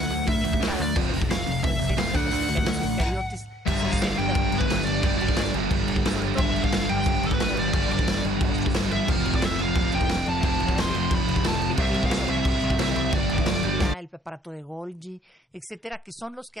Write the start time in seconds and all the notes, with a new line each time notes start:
Already playing: F#5
0.10 D2 D3 A3, open hi-hat
0.27 D2 D3 A3 E5, kick, open hi-hat
0.44 D2 D3 A3, open hi-hat
0.53 kick
0.60 D2 D3 A3 D4, snare, open hi-hat
0.79 D2 D3 A3 D5, open hi-hat
0.96 F1 F2 C3 F3, kick, crash
1.13 F1 F2 C3, open hi-hat
1.22 kick
1.30 F1 F2 C3 F5, snare, open hi-hat
1.46 F1 F2 C3, open hi-hat
1.63 F1 F2 C3 E5, kick, open hi-hat
1.79 F1 F2 C3, open hi-hat
1.89 kick
1.97 F1 F2 C3 F3 F5, snare, open hi-hat
2.13 D2 D3 A3 D4 F#5, kick, open hi-hat
2.30 D2 D3 A3 D4, open hi-hat
2.49 D2 D3 A3, open hi-hat
2.57 kick
2.64 D2 D3 A3, snare, open hi-hat
2.81 A1 D3 A3, open hi-hat
3.00 kick, crash
3.67 G1 G2 D3 G3 E5, kick, crash
3.85 crash
3.92 F5, kick
4.01 G1, snare, crash
4.17 G1 G2 D3 G3 G5, crash
4.35 G1, kick, crash
4.52 G1, crash
4.58 B4, kick
4.68 G1 G2 D3 G3, snare, crash
4.84 G1 D5, crash
5.03 G1 G2 D3 G3, kick, crash
5.18 G1 D5, crash
5.28 kick
5.36 G1, snare, crash
5.54 G1 G2 D3 G3, crash
5.71 G1, kick, crash
5.88 G1, crash
5.96 kick
6.04 G1 G2 D3 G3, snare, crash
6.22 crash
6.36 G1 G2 D3 G3 E5, kick, crash
6.56 crash
6.64 F5, kick
6.72 G1, snare, crash
6.88 G1 G2 D3 G3 G5, crash
7.06 G1, kick, crash
7.23 G1 A4, crash
7.31 B4, kick
7.40 G1 G2 D3 G3, snare, crash
7.57 G1 D5, crash
7.73 G1 G2 D3 G3 D5, kick, crash
7.90 G1 D5, crash
7.99 kick
8.07 G1, snare, crash
8.23 G1 G2 D3 G3, crash
8.41 G1, kick, crash
8.58 G1, crash
8.66 kick
8.74 G1 G2 D3 G3, snare, crash
8.92 E5, crash
9.07 F1 F2 C3 F3 F5, kick, crash
9.26 crash
9.34 D5, kick
9.42 F1 E5, snare, crash
9.59 F1 F2 C3 F3 F5, crash
9.75 F1, kick, crash
9.92 F1 G5, crash
10.01 kick
10.09 F1 F2 C3 F3, snare, crash
10.26 F1 A5, crash
10.43 F1 F2 C3 F3 A5, kick, crash
10.60 F1, crash
10.69 kick
10.77 F1 C6, snare, crash
10.93 F1 F2 C3 F3, crash
11.11 F1 B5, kick, crash
11.28 F1, crash
11.36 kick
11.44 F1 F2 C3 F3 A5, snare, crash
11.62 crash
11.76 C2 C3 G3 C4 E5, kick, crash
11.94 crash
12.03 F5, kick
12.10 C2, snare, crash
12.27 C2 C3 G3 C4 E5, crash
12.45 C2, kick, crash
12.61 C2, crash
12.70 kick
12.79 C2 C3 G3 C4 E5, snare, crash
12.96 C2 E5, crash
13.12 G1 G2 D3 G3 D5, kick, crash
13.29 G1, crash
13.38 kick
13.46 G1, snare, crash
13.63 G1 G2 D3 G3, crash
13.80 G1, kick, snare